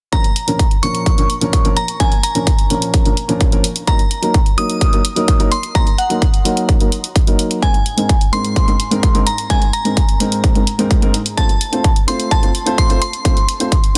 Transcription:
0.12 A#2 F3 A#3 C#4 A#4 A#5, kick, closed hi-hat
0.24 closed hi-hat
0.36 closed hi-hat
0.47 A#2 F3 A#3 C#4 A#4, closed hi-hat
0.59 kick, closed hi-hat
0.71 closed hi-hat
0.82 A#2 F3 A#3 C#4 A#4 C#6, closed hi-hat
0.95 closed hi-hat
1.06 kick, closed hi-hat
1.17 A#2 F3 A#3 C#4 A#4, closed hi-hat
1.30 closed hi-hat
1.41 A#2 F3 A#3 C#4 A#4, closed hi-hat
1.53 kick, closed hi-hat
1.64 A#2 F3 A#3 C#4 A#4, closed hi-hat
1.77 A#5, closed hi-hat
1.88 closed hi-hat
1.99 A#2 F3 A#3 C#4 A#4 G#5, kick, closed hi-hat
2.12 closed hi-hat
2.23 A#5, closed hi-hat
2.35 A#2 F3 A#3 C#4 A#4, closed hi-hat
2.47 kick, closed hi-hat
2.59 closed hi-hat
2.70 A#2 F3 A#3 C#4 A#4, closed hi-hat
2.82 closed hi-hat
2.94 kick, closed hi-hat
3.05 A#2 F3 A#3 C#4 A#4, closed hi-hat
3.17 closed hi-hat
3.28 A#2 F3 A#3 C#4 A#4, closed hi-hat
3.41 kick, closed hi-hat
3.52 A#2 F3 A#3 C#4 A#4, closed hi-hat
3.64 closed hi-hat
3.76 closed hi-hat
3.87 F#3 A#3 D#4 A#4 A#5, kick, closed hi-hat
3.99 closed hi-hat
4.11 closed hi-hat
4.22 F#3 A#3 D#4 A#4, closed hi-hat
4.34 kick, closed hi-hat
4.46 closed hi-hat
4.57 F#3 A#3 D#4 A#4 D#6, closed hi-hat
4.70 closed hi-hat
4.81 kick, closed hi-hat
4.92 F#3 A#3 D#4 A#4, closed hi-hat
5.05 closed hi-hat
5.16 F#3 A#3 D#4 A#4, closed hi-hat
5.28 kick, closed hi-hat
5.39 F#3 A#3 D#4 A#4, closed hi-hat
5.52 C6, closed hi-hat
5.63 closed hi-hat
5.74 F#3 A#3 D#4 A#4 A#5, kick, closed hi-hat
5.87 closed hi-hat
5.98 F#5, closed hi-hat
6.10 F#3 A#3 D#4 A#4, closed hi-hat
6.22 kick, closed hi-hat
6.34 closed hi-hat
6.45 F#3 A#3 D#4 A#4, closed hi-hat
6.57 closed hi-hat
6.69 kick, closed hi-hat
6.80 F#3 A#3 D#4 A#4, closed hi-hat
6.92 closed hi-hat
7.04 closed hi-hat
7.16 kick, closed hi-hat
7.27 F#3 A#3 D#4 A#4, closed hi-hat
7.39 closed hi-hat
7.51 closed hi-hat
7.62 G#2 G#3 C4 D#4 A#4 G#5, kick, closed hi-hat
7.74 closed hi-hat
7.86 closed hi-hat
7.97 G#2 G#3 C4 D#4 A#4, closed hi-hat
8.09 kick, closed hi-hat
8.21 closed hi-hat
8.32 G#2 G#3 C4 D#4 A#4 C6, closed hi-hat
8.45 closed hi-hat
8.56 kick, closed hi-hat
8.67 G#2 G#3 C4 D#4 A#4, closed hi-hat
8.80 closed hi-hat
8.91 G#2 G#3 C4 D#4 A#4, closed hi-hat
9.03 kick, closed hi-hat
9.14 G#2 G#3 C4 D#4 A#4, closed hi-hat
9.27 A#5, closed hi-hat
9.38 closed hi-hat
9.49 G#2 G#3 C4 D#4 A#4 G#5, kick, closed hi-hat
9.62 closed hi-hat
9.73 A#5, closed hi-hat
9.85 G#2 G#3 C4 D#4 A#4, closed hi-hat
9.97 kick, closed hi-hat
10.09 closed hi-hat
10.20 G#2 G#3 C4 D#4 A#4, closed hi-hat
10.32 closed hi-hat
10.44 kick, closed hi-hat
10.55 G#2 G#3 C4 D#4 A#4, closed hi-hat
10.67 closed hi-hat
10.78 G#2 G#3 C4 D#4 A#4, closed hi-hat
10.91 kick, closed hi-hat
11.02 G#2 G#3 C4 D#4 A#4, closed hi-hat
11.14 closed hi-hat
11.26 closed hi-hat
11.37 A3 C4 F4 C5 A5, kick, closed hi-hat
11.49 closed hi-hat
11.61 closed hi-hat
11.72 A3 C4 F4 C5, closed hi-hat
11.84 kick, closed hi-hat
11.96 closed hi-hat
12.07 A3 C4 F4 C5 C6, closed hi-hat
12.20 closed hi-hat
12.31 A5, kick, closed hi-hat
12.42 A3 C4 F4 C5, closed hi-hat
12.55 closed hi-hat
12.66 A3 C4 F4 C5, closed hi-hat
12.78 C6, kick, closed hi-hat
12.89 A3 C4 F4 C5, closed hi-hat
13.02 C6, closed hi-hat
13.13 closed hi-hat
13.24 A3 C4 F4 C5, kick, closed hi-hat
13.37 closed hi-hat
13.49 closed hi-hat
13.60 A3 C4 F4 C5, closed hi-hat
13.72 kick, closed hi-hat
13.84 closed hi-hat

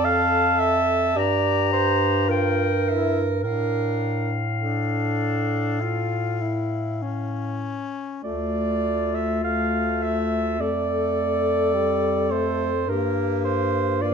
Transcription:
Already playing: F2 A4
0.04 F5 A5
0.60 E5
1.16 G2 G4 D5 A#5
1.73 C5
2.28 F4 A#4 G5
2.87 E4 E5
3.43 A2 D4 A#4 F5
4.61 D4 A4
5.81 F4
6.41 E4
7.03 C#4
8.23 D2 A3 F4 D5
9.15 E5
9.43 A3 F5
10.03 E5
10.59 F2 A3 A4 D5
11.74 G3
12.31 A3 C5
12.88 G2 A#3 G4 A#4
13.44 C5
14.02 A#3 F4 D5

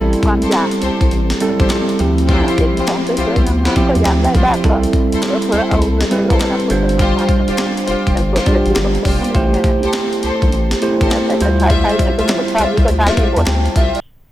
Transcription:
Already playing: A1 G3 E4 A4
0.01 C4
0.13 closed hi-hat
0.23 kick, closed hi-hat
0.42 C2 G4 A4 C5, closed hi-hat
0.52 snare, clap, closed hi-hat
0.71 closed hi-hat
0.81 C2 G4 A4 C5, closed hi-hat
1.01 C2, kick, closed hi-hat
1.11 A1, closed hi-hat
1.30 snare, closed hi-hat
1.40 G3 C4 E4 A4, closed hi-hat
1.60 A1 G4 A4 C5, kick, closed hi-hat
1.70 snare, clap, closed hi-hat
1.89 closed hi-hat
1.99 D2 F3 C4 E4 G4, closed hi-hat
2.18 closed hi-hat
2.29 E4 F4 G4 C5, kick, closed hi-hat
2.48 closed hi-hat
2.58 kick, closed hi-hat
2.77 C2 E4 F4 G4 C5, closed hi-hat
2.87 snare, clap, closed hi-hat
3.07 closed hi-hat
3.17 C2 E4 F4 G4 C5, closed hi-hat
3.36 C2, kick, closed hi-hat
3.47 D2, closed hi-hat
3.65 E4 F4 G4 C5, snare, closed hi-hat
3.76 F3 C4 E4 G4, kick, closed hi-hat
3.95 E2, closed hi-hat
4.05 D2, snare, clap, closed hi-hat
4.24 closed hi-hat
4.35 C2 E4 F4 G4 C5, kick, closed hi-hat
4.54 closed hi-hat
4.64 C2 G3 C4 E4 A4, kick, closed hi-hat
4.83 closed hi-hat
4.93 kick, closed hi-hat
5.12 D2 E4 A4 C5, closed hi-hat
5.23 snare, clap, closed hi-hat
5.42 closed hi-hat
5.52 D2 E4 A4 C5, closed hi-hat
5.71 D2, kick, closed hi-hat
5.82 C2, closed hi-hat
6.01 snare, closed hi-hat
6.11 G3 C4 E4 B4, closed hi-hat
6.30 C2 E4 A4 C5, kick, closed hi-hat
6.40 snare, clap, closed hi-hat
6.60 closed hi-hat
6.70 G1 G3 D4 F4 C5, closed hi-hat
6.89 closed hi-hat
6.99 F4 G4 C5, kick, closed hi-hat
7.19 closed hi-hat
7.29 kick, closed hi-hat
7.48 F1 F4 G4 C5, closed hi-hat
7.58 snare, clap, closed hi-hat
7.77 closed hi-hat
7.87 F1 F4 G4 C5, closed hi-hat
8.07 F1, kick, closed hi-hat
8.17 G1, closed hi-hat
8.36 F4 G4 C5, snare, closed hi-hat
8.46 G3 D4 F4 G4, kick, closed hi-hat
8.66 A1, closed hi-hat
8.76 G1, snare, clap, closed hi-hat
8.95 closed hi-hat
9.05 F1 F4 G4 C5, kick, open hi-hat
9.24 closed hi-hat
9.35 A1 A3 E4 G4 C5, kick, closed hi-hat
9.54 closed hi-hat
9.64 kick, closed hi-hat
9.83 C2 G4 A4 C5, closed hi-hat
9.93 snare, clap, closed hi-hat
10.13 closed hi-hat
10.23 C2 G4 A4 C5, closed hi-hat
10.42 C2, kick, closed hi-hat
10.52 A1, closed hi-hat
10.71 snare, closed hi-hat
10.82 A3 E4 G4 C5, closed hi-hat
11.01 A1 G4 A4 C5, kick, closed hi-hat
11.11 snare, clap, closed hi-hat
11.30 closed hi-hat
11.41 D2 G3 E4 F4 C5, closed hi-hat
11.60 closed hi-hat
11.70 F4 G4 C5 E5, kick, closed hi-hat
11.89 closed hi-hat
11.99 kick, closed hi-hat
12.18 C2 F4 G4 C5 E5, closed hi-hat
12.29 snare, clap, closed hi-hat
12.48 closed hi-hat
12.58 C2 F4 G4 C5 E5, closed hi-hat
12.77 C2, kick, closed hi-hat
12.88 D2, closed hi-hat
13.07 F4 G4 C5 E5, snare, closed hi-hat
13.17 kick, closed hi-hat
13.36 E2 A5, closed hi-hat
13.46 D2 G5, snare, clap, closed hi-hat
13.66 closed hi-hat
13.76 C2 F4 G4 C5 E5, kick, closed hi-hat
13.95 D5, closed hi-hat

